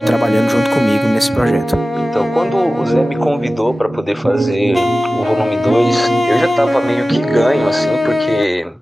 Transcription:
0.00 1.42 A#2 medium
0.00 1.40 A#3 medium
0.00 1.43 C4 medium
0.00 1.42 C#4 medium
0.00 1.44 C#4 loud
0.00 1.02 D#4 medium
0.00 1.43 G#4 medium
0.00 1.00 C5 medium
1.39 2.42 D#3 medium
1.39 2.42 A#3 medium
1.39 3.80 A#3 medium
1.39 2.43 C#4 medium
1.43 2.44 F4 medium
1.43 2.45 G#4 medium
2.81 3.84 D#3 medium
2.81 3.85 A#3 medium
2.81 3.86 C#4 medium
2.85 3.86 F4 medium
2.85 3.87 A#4 medium
4.24 5.27 A#2 medium
4.24 5.28 A#3 medium
4.24 5.29 C4 medium
4.28 5.29 C#4 medium
4.28 5.30 G#4 medium
4.75 5.25 F4 medium
5.24 5.73 D#4 medium
5.67 6.70 A#2 medium
5.67 6.71 A#3 medium
5.67 6.71 C4 medium
5.71 6.72 C#4 medium
5.71 6.69 F4 medium
5.71 6.73 A#4 medium
6.67 7.14 C#4 medium
7.10 8.13 D#3 medium
7.10 8.14 A#3 medium
7.10 8.15 C#4 medium
7.15 8.43 D#4 medium
7.15 8.15 F4 medium
7.15 7.21 G4 medium
7.22 8.19 G#4 medium

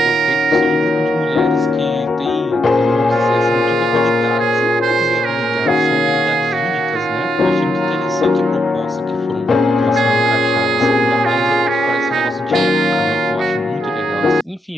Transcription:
0.00 0.19 D#3 medium
0.00 0.20 A#3 medium
0.00 0.20 C#4 medium
0.00 0.21 F4 medium
0.00 0.21 F#4 medium
0.00 1.81 A#4 loud
0.51 1.07 D#3 medium
0.51 1.08 A#3 medium
0.51 1.08 C#4 medium
0.51 1.08 F4 medium
0.51 1.09 F#4 medium
1.35 2.18 D#3 medium
1.35 2.18 A#3 medium
1.35 1.80 C#4 medium
1.35 1.80 F4 medium
1.35 1.81 F#4 medium
2.07 2.22 F#4 medium
2.07 2.21 A#4 medium
2.25 2.51 D#4 medium
2.25 2.51 F#4 medium
2.52 2.64 C#4 medium
2.52 2.92 F4 medium
2.64 3.46 A#2 loud
2.64 3.46 A#3 medium
2.64 3.47 C#4 medium
2.64 3.47 G#4 loud
2.64 3.47 C5 loud
3.11 4.34 F4 medium
3.93 5.05 A#2 medium
3.93 5.06 A#3 medium
3.93 5.06 C#4 medium
3.93 5.06 G#4 medium
3.93 5.07 C#5 medium
4.39 4.78 G#4 medium
4.82 5.26 C5 loud
5.25 5.69 A#4 loud
5.66 7.06 D#3 medium
5.66 7.06 A#3 medium
5.66 7.06 C#4 medium
5.66 7.07 F#4 medium
5.66 6.54 G#4 loud
5.66 7.07 F5 medium
6.53 6.97 F#4 medium
6.96 8.67 F4 medium
7.38 7.94 D#3 medium
7.38 7.95 F#3 medium
7.38 7.94 A#3 medium
7.38 7.94 C#4 medium
7.38 7.95 F4 medium
8.21 9.03 D#3 medium
8.21 9.05 F#3 medium
8.21 9.03 A#3 medium
8.21 9.04 C#4 medium
8.21 9.04 F4 medium
9.48 10.31 A#2 loud
9.48 10.32 A#3 medium
9.48 10.32 C4 medium
9.48 10.32 C#4 loud
9.48 10.33 G#4 loud
9.96 11.27 G#4 loud
10.80 11.92 A#2 medium
10.80 11.92 A#3 medium
10.80 11.93 C4 medium
10.80 11.93 C#4 medium
10.80 10.90 G4 medium
10.90 11.97 G#4 medium
11.25 11.70 F4 medium
11.68 12.10 C#4 medium
12.11 12.27 D#4 medium
12.51 13.91 D#3 medium
12.51 13.92 F#3 medium
12.51 13.91 A#3 medium
12.51 13.92 C#4 medium
12.51 13.35 F4 loud
12.51 13.92 F5 medium
13.39 13.55 F#4 medium
13.83 14.41 G#4 medium
14.23 14.41 D#3 medium
14.23 14.41 A#3 medium
14.23 14.41 C#4 medium
14.23 14.41 F4 medium
14.23 14.41 F#4 medium

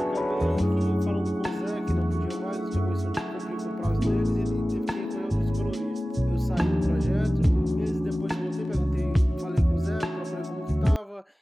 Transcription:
0.00 0.53 F#3 medium
0.00 0.54 B3 medium
0.00 0.41 D4 medium
0.00 0.16 F#4 medium
0.00 0.18 G#4 medium
0.00 0.55 G#4 medium
0.00 0.15 B4 medium
0.00 0.54 C#5 medium
0.00 0.60 D5 medium
0.00 0.60 E5 medium
0.00 3.98 F#5 medium
0.00 0.61 G#5 medium
0.00 0.15 A5 medium
0.00 3.97 C#6 medium
0.15 0.39 G#4 medium
0.15 0.39 C#5 medium
0.15 0.56 B5 medium
0.15 shaker medium
0.40 0.57 E2 medium
0.40 0.81 D4 soft
0.40 0.62 G#4 medium
0.40 shaker soft
0.55 3.96 F#3 medium
0.55 3.96 A3 medium
0.55 3.98 C#4 medium
0.55 closed hi-hat medium
0.55 shaker medium
0.59 1.33 F#2 loud
0.59 6.55 A3 medium
0.59 3.99 E4 medium
0.59 4.00 G#4 medium
0.59 3.99 E5 medium
0.81 shaker medium
0.84 shaker soft
1.01 shaker soft
1.26 shaker soft
1.44 cross-stick loud
1.44 closed hi-hat medium
1.44 shaker medium
1.67 shaker medium
1.67 shaker soft
1.87 2.25 E2 medium
1.87 shaker soft
2.11 shaker soft
2.30 closed hi-hat medium
2.30 shaker medium
2.32 shaker medium
2.53 shaker soft
2.54 shaker medium
2.71 3.10 F#2 medium
2.71 shaker soft
2.99 shaker soft
3.14 closed hi-hat medium
3.14 shaker medium
3.17 cross-stick loud
3.17 shaker medium
3.40 shaker soft
3.40 shaker medium
3.59 shaker medium
3.83 4.00 G#1 medium
3.83 shaker medium
3.99 4.76 A1 medium
3.99 6.53 A3 medium
3.99 6.54 B3 medium
3.99 6.55 C#4 medium
3.99 6.56 C#5 medium
3.99 6.56 G#5 medium
3.99 6.56 B5 medium
3.99 closed hi-hat medium
3.99 shaker medium
4.04 6.56 E4 medium
4.04 6.57 G#4 medium
4.25 shaker soft
4.26 shaker soft
4.46 shaker soft
4.69 shaker soft
4.87 cross-stick loud
4.87 closed hi-hat medium
4.87 shaker medium
5.11 shaker soft
5.30 5.67 G#1 medium
5.30 shaker soft
5.54 shaker soft
5.54 shaker medium
5.73 closed hi-hat medium
5.73 shaker medium
5.96 shaker soft
5.96 shaker medium
6.14 6.53 B1 medium
6.14 shaker soft
6.41 shaker soft
6.57 6.80 D#2 loud
6.57 7.43 F3 medium
6.57 7.44 A#3 medium
6.57 7.45 D4 medium
6.57 7.45 D#4 medium
6.57 6.67 F#4 medium
6.57 cross-stick loud
6.57 closed hi-hat medium
6.57 shaker medium
6.67 7.49 G4 medium
6.82 7.05 D2 medium
6.82 shaker soft
6.82 shaker medium
7.01 7.45 C2 medium
7.01 shaker medium
7.25 shaker soft
7.41 10.81 E3 medium
7.41 10.82 A3 medium
7.41 10.83 C#4 medium
7.41 10.84 F#4 medium
7.41 10.84 C#5 medium
7.41 10.83 E5 medium
7.41 10.96 C#6 medium
7.41 kick loud
7.41 closed hi-hat medium
7.41 shaker medium
7.45 8.18 D2 loud
7.45 10.84 D4 medium
7.45 7.54 F4 medium
7.55 10.89 F#4 medium
7.66 shaker medium
7.69 shaker soft
7.86 shaker soft
8.11 shaker soft
8.29 cross-stick loud
8.29 closed hi-hat medium
8.29 shaker medium
8.52 shaker soft
8.73 9.10 C#2 medium
8.73 shaker soft
8.97 shaker soft
9.15 kick loud
9.15 closed hi-hat medium
9.15 shaker medium
9.18 shaker medium
9.39 shaker soft
9.39 shaker medium
9.56 9.95 E2 medium
9.56 kick loud
9.56 shaker soft
9.84 shaker soft
10.00 cross-stick loud
10.00 closed hi-hat medium
10.00 shaker medium
10.24 shaker soft
10.24 shaker medium
10.44 shaker medium
10.68 10.87 D2 medium
10.68 shaker soft
10.83 10.96 F#3 medium
10.83 10.96 B3 medium
10.83 10.96 C#4 medium
10.83 10.96 G#4 medium
10.83 10.96 C#5 medium
10.83 10.96 F#5 medium
10.83 kick loud
10.83 closed hi-hat medium
10.83 shaker medium
10.87 10.96 E2 loud
10.87 10.96 D4 medium
10.87 10.96 G#4 medium

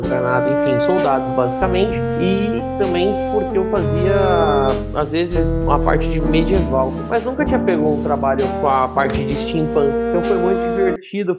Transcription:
0.02 1.56 A#1 medium
0.02 3.75 F3 soft
0.02 3.76 C4 soft
0.02 3.76 D4 soft
0.02 3.76 A4 soft
0.02 brush sweep soft
0.02 snare soft
0.10 1.06 D4 medium
0.97 brush sweep soft
0.97 snare soft
0.97 hi-hat pedal soft
1.04 1.68 C4 medium
1.61 1.88 B1 medium
1.66 2.61 A#3 medium
1.90 3.72 F1 medium
1.90 brush sweep soft
2.59 3.52 C4 medium
2.82 brush sweep soft
2.82 snare soft
2.82 hi-hat pedal medium
3.51 3.83 A3 medium
3.75 4.95 F1 medium
3.75 brush sweep soft
3.75 snare soft
3.81 4.98 G#3 medium
4.35 5.60 G#3 soft
4.35 5.61 C4 soft
4.35 5.59 G4 soft
4.41 5.62 D#4 soft
4.68 brush sweep soft
4.68 snare soft
4.68 hi-hat pedal soft
4.99 5.28 G#1 medium
5.30 5.59 F1 medium
5.30 snare soft
5.35 7.14 E3 medium
5.60 6.50 E1 medium
5.60 brush sweep soft
6.20 7.44 G#3 soft
6.20 7.45 A#3 soft
6.24 7.46 B3 soft
6.24 7.47 D4 medium
6.53 7.42 D2 medium
6.53 7.26 E4 soft
6.53 brush sweep soft
6.53 snare soft
6.53 hi-hat pedal soft
6.97 7.63 G#4 soft
7.15 snare soft
7.38 10.96 F3 soft
7.38 8.97 G3 soft
7.45 9.26 D#2 medium
7.45 10.96 A#2 soft
7.45 brush sweep soft
7.49 10.96 D4 medium
8.38 8.89 G3 medium
8.38 brush sweep soft
8.38 snare soft
8.38 hi-hat pedal soft
8.95 9.06 G3 soft
8.95 10.96 G3 soft
9.00 9.32 A3 medium
9.00 10.96 C4 soft
9.30 10.96 A#1 medium
9.30 brush sweep soft
9.30 snare soft
9.35 10.96 A#3 medium
9.92 10.40 A#4 soft
10.23 10.82 G4 soft
10.23 brush sweep soft
10.23 snare soft
10.23 hi-hat pedal soft
10.54 10.96 F4 soft
10.87 10.96 D#4 soft

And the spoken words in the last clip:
granada, enfim, soldados basicamente, e também porque eu fazia às vezes a parte de medieval, mas nunca tinha pego um trabalho com a parte de steampunk, então foi muito divertido,